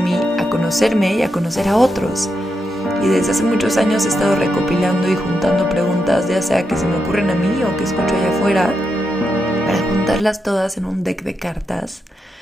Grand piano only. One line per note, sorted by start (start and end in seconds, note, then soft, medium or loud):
0.00 0.99 F3 soft
0.11 1.51 A#3 soft
0.11 1.52 D4 soft
0.11 1.52 D5 soft
1.56 2.82 G2 soft
2.85 4.08 A#3 soft
2.85 4.09 D4 soft
2.85 4.09 D5 soft
4.12 6.21 D3 soft
5.43 6.68 A#3 soft
5.43 6.68 D4 soft
5.43 6.68 D5 soft
6.71 7.93 D#2 soft
7.98 9.17 A#3 soft
7.98 9.17 G4 soft
7.98 9.17 D#5 soft
9.21 10.20 A#2 soft